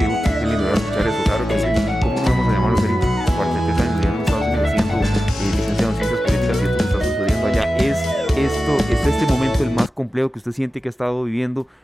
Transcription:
Already playing: E2 E3 G#3 B3 E4 G#4 B4 E5 F#5
0.00 B3, kick
0.08 F#5
0.23 D2 D3 A3 D4 E4 D5 E5, kick, closed hi-hat
0.28 A4
0.44 D#5
0.49 D3 A3 D4 E4
0.59 D5
0.74 A1 D3 A3 D4 E4 C#5, snare, closed hi-hat
0.91 D5
0.99 D2 D3 A3 D4 E4
1.08 A4
1.25 A1 A2 E3 A3 C#4 E4 A4 C#5 E5, kick, closed hi-hat
1.49 A3 C#4 E4 C#5
1.63 E5
1.74 E3 A3 C#4 E4, kick, snare, closed hi-hat
1.89 F#5
2.01 C#4 A5, kick
2.16 snare
2.24 B1 B2 F#3 B3 D#4 F#4 D#5 B5, kick, closed hi-hat
2.28 B4
2.49 F#3 B3 D#4 F#4
2.75 F#2 F#3 B3 D#4 F#4, snare, closed hi-hat
3.00 B1 F#3 B3 D#4 F#4 F#5, kick
3.26 E2 B2 E3 G#3 B3 E4 G#4 B4 E5 G#5, kick, closed hi-hat
3.51 E3 G#3 B3 E4
3.75 E3 G#3 B3 E4, kick, closed hi-hat
3.79 snare
4.02 B3, kick
4.26 D2 D3 A3 D4 E4 A4 D5 E5 A5, kick, closed hi-hat
4.41 F#5
4.52 D3 A3 D4 E4 D5
4.65 E5
4.77 F#1 D3 A3 D4 E4 A5, snare, closed hi-hat
4.90 F#5
5.00 G#1 D3 E4 A5, snare
5.05 A3 D4
5.16 snare
5.28 A1 A2 E3 A3 C#4 E4 A4 C#5 E5, kick, crash
5.53 C#4 E4, kick, closed hi-hat
5.57 A3
5.78 E3 A3 C#4, snare, closed hi-hat
5.82 E4
6.01 B4, closed hi-hat
6.26 B1 B2 F#3 B3 D#4 F#4 B4 C#5 D#5, kick, closed hi-hat
6.42 snare
6.52 B3 D#4 F#4 B4, closed hi-hat
6.77 F#2 F#3 B3, snare, closed hi-hat
6.81 D#4 F#4
6.91 kick
7.01 D#2 F#4 D#5, closed hi-hat
7.06 B3 D#4
7.28 E2 B2 E3 G#3 B3 E4 G#4 B4 E5, kick, closed hi-hat
7.54 E3 G#3 B3 E4, kick, closed hi-hat
7.79 E3 G#3 B3, kick, snare, closed hi-hat
7.83 E4
8.04 B4, closed hi-hat
8.28 D2 D3 A3 D4 E4 F#4 A4 D5 E5, kick, closed hi-hat
8.54 A3 D4 E4, closed hi-hat
8.78 A1 D3 A3 D4, snare, closed hi-hat
8.82 E4
8.92 kick
9.03 D2 A3 D4 E4 A4, closed hi-hat
9.17 snare
9.28 A1 A2 E3 A3 C#4 E4 A4 C#5 E5, kick, closed hi-hat
9.54 A3 C#4 E4, kick, closed hi-hat
9.78 E3 A3 C#4, snare, closed hi-hat
9.83 E4

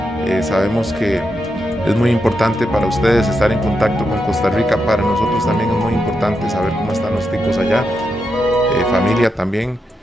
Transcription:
Already playing: D#3 A#3 D#4 A#4 F#5
0.15 D#2 A#3 D#4 A#4
0.28 E5
0.38 D#2 A#3 D#4 A#4 D#5
0.61 D#2 A#3 D#4 A#4
0.74 C#5
0.85 D#2 A#3 D#4 A#4 D#5
1.08 D#2 A#3 D#4 A#4
1.14 F#2
1.18 A#3 E5
1.23 D#4
1.28 F#2 A#3 A#4
1.32 F#1 D#4 A#4 D#5
1.54 F#1 F#2 A#3 D#4 A#4
1.77 F#1 F#2 A#3 D#4 A#4 C#5
1.99 F#1 F#2 A#3 D#4 A#4
2.13 C#5
2.23 F#1 F#2 A#3 D#4 A#4 A#5
2.45 F#1 F#2 A#3 D#4 A#4
2.51 C#3
2.56 C#4
2.60 F#4
2.65 C#2 A#4
2.69 C#2 F#3 C#4 A#4 G#5
2.92 C#2 F#3 C#4 A#4
3.05 F#5
3.14 C#2 F#3 C#4 A#4 E5
3.37 C#2 F#3 C#4 A#4
3.51 D#5
3.60 C#2 F#3 C#4 A#4 F#5
3.83 C#2 F#3 C#4 A#4
3.89 D#3
3.94 B3 G#5
3.98 F#4
4.02 D#2 B4
4.07 D#2 F#3 B3 B4 F#5
4.29 D#2 F#3 B3 B4
4.52 D#2 F#3 B3 B4 D#5
4.75 D#2 F#3 B3 B4
4.88 D#5
4.98 D#2 F#3 B3 B4 B5
5.21 D#2 F#3 B3 B4
5.27 E3
5.32 B3
5.36 G#4
5.41 E2 B4
5.45 E1 G#3 B3 A#5
5.68 E1 E2 G#3 B3 B4
5.81 G#5
5.90 E1 E2 G#3 B3 B4 F#5
6.14 E1 E2 G#3 B3 B4
6.22 E3
6.26 G#3 E5
6.31 G#4
6.35 E2 C#4 C#5
6.39 E1 G#3 G#4 G#5
6.63 E1 E2 G#3 C#4 G#4
6.70 F#2
6.74 A#3 F#5
6.79 F#4
6.83 F#2 C#4 C#5
6.88 F#1 A#3 F#4
7.11 F#1 F#2 A#3 C#4 F#4
7.35 F#1 F#2 A#3 F#4
7.59 F#1 F#2 A#3 F#4 G#4 G#5
7.71 E4
7.83 F#1 F#2 A#3 D#4 F#4 A#4 A#5
8.07 F#1 F#2 A#3 F#4
8.20 C#4 C#5 C#6
8.30 B1 B2 G#3 B4 D#5 B5
8.34 D#5
8.48 F#4
8.64 B3 G#5
8.69 G#4
8.79 B3 F#4 C#5 F#5 A#5
8.96 D#5
9.12 F#4 C#5
9.17 C#4

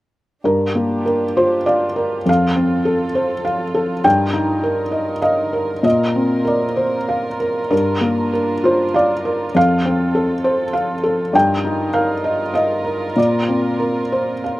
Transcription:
0.44 G2 D4 F4 G4 A#4
0.75 A#3
1.06 A#4
1.37 F4 C5
1.66 D5 F5
1.96 A#4
2.26 F2 C4 A4 F5
2.56 C4
2.85 A4
3.15 C5
3.45 F5
3.74 A4
4.04 G2 D#4 A#4 G5
4.33 D#4
4.63 A#4
4.92 D#5
5.22 D#5 F5
5.53 A#4
5.82 A#2 C4 F4 D#5
6.16 C4
6.45 A#4 D5
6.77 C5
7.09 F5
7.40 A#4
7.71 G2 D4 A#4
8.01 A#3
8.33 A#4
8.64 F4 C5
8.94 D5 F5
9.25 A#4
9.55 F2 C4 A4 F5
9.85 C4
10.15 A4
10.44 C5
10.73 F5
11.03 A4
11.33 G2 D#4 F4 A#4 G5
11.65 D#4
11.94 A#4 F5
12.24 D#5
12.54 D#5 F5
12.84 A#4
13.16 A#2 C4 D5
13.48 C4
13.80 A#4
14.12 C5
14.44 F5

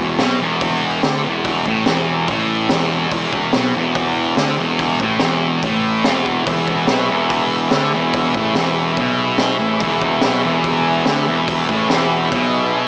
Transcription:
Already playing: E1 E2
0.18 B1 B2, snare, open hi-hat
0.40 E1 E2
0.61 kick, open hi-hat
1.03 D2 D3, snare, open hi-hat
1.23 E1 E2
1.44 kick, open hi-hat
1.66 A1 A2, kick
1.86 E1 E2, snare, open hi-hat
2.28 A1 A2, kick, open hi-hat
2.69 E1 E2, snare, open hi-hat
3.11 E1 E2, kick, open hi-hat
3.33 kick
3.52 B1 B2, snare, open hi-hat
3.72 E1 E2
3.95 kick, open hi-hat
4.36 D2 D3, snare, open hi-hat
4.57 E1 E2
4.79 kick, open hi-hat
5.00 A1 A2, kick
5.19 E1 E2, snare, open hi-hat
5.62 A1 A2, kick, open hi-hat
6.04 E1 E2, snare, open hi-hat
6.26 kick
6.46 E1 E2 G#4 B4 E5, kick, open hi-hat
6.68 kick
6.87 B1 B2, snare, open hi-hat
7.09 E1 E2
7.30 kick, open hi-hat
7.71 D2 D3, snare, open hi-hat
7.93 E1 E2
8.13 kick, open hi-hat
8.34 A1 A2, kick
8.55 E1 E2, snare, open hi-hat
8.97 B1 B2, kick, open hi-hat
9.38 snare, open hi-hat
9.59 A1 A2
9.78 E1 E2 G#4 B4 E5, kick, open hi-hat
10.02 kick
10.22 B1 B2, snare, open hi-hat
10.43 E1 E2
10.64 kick, open hi-hat
11.05 D2 D3, snare, open hi-hat
11.26 E1 E2
11.48 kick, open hi-hat
11.68 A1 A2, kick
11.89 E1 E2, snare, open hi-hat
12.31 B1 B2, kick, open hi-hat
12.74 G#5

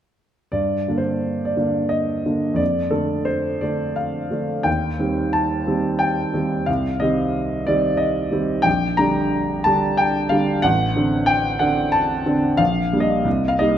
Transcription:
0.52 G2 D5
0.88 D3 A#3 D4
0.98 C5
1.45 D5
1.57 D3 A#3 D4
1.89 D#5
2.26 D3 A#3 D4
2.54 F2 D5
2.91 D3 A3 D4 A4
3.25 C5
3.61 D3 A3 D4 D5
3.96 F5
4.31 D3 A3 D4
4.63 D#2 G5
4.99 D#3 G3 C4
5.33 A5
5.67 D#3 G3 C4
5.99 G5
6.33 D#3 G3 C4
6.66 C2 F5
7.00 D#3 G3 C4 D#5
7.67 D#3 G3 C4 D5
7.97 D#5
8.31 D#3 G3 C4
8.62 A#1 G5
8.97 D3 G3 D4 A#5
9.64 D3 G3 D4 A5
9.97 G5
10.29 D3 G3 D4 F5
10.62 A1 F#5
10.96 D3 C4 D4
11.26 G5
11.59 D3 C4 D4 F#5
11.92 A5
12.26 D3 C4 D4
12.57 A#1 F5
12.93 G3 A#3 D4
13.00 D#5
13.25 C2
13.48 F5
13.59 G3 A#3 D#4 D#5

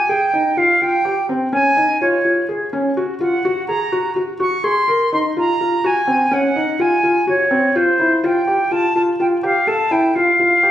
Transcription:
Already playing: G#5
0.09 G#4 G5
0.33 D#4
0.57 F4 F5
0.82 F4 G5
1.05 G4
1.29 C4
1.53 C#4 G#5
1.77 D#4
2.01 F4 C#5
2.25 F4
2.49 G#4
2.73 C#4
2.97 F#4
3.20 F4 F#5
3.45 F#4
3.68 G#4 A#5
3.92 F#4
4.16 F#4
4.40 F#4 C#6
4.64 G#4 C6
4.88 A#4
5.13 D#4 C6
5.37 F4 A#5
5.61 F4
5.84 F#4 G#5
6.07 C4
6.31 C#4 F#5
6.56 D#4
6.79 F4 G#5
7.03 F4
7.27 F#4 C#5
7.51 C4
7.75 F4 C5
7.99 E4
8.24 F4 G5
8.47 G4
8.71 F4 A5
8.95 F4 A5
9.20 F4 G5
9.43 G4 F5
9.67 A4 A5
9.91 E4 G5
10.15 F4 F5
10.40 F4
10.63 G4

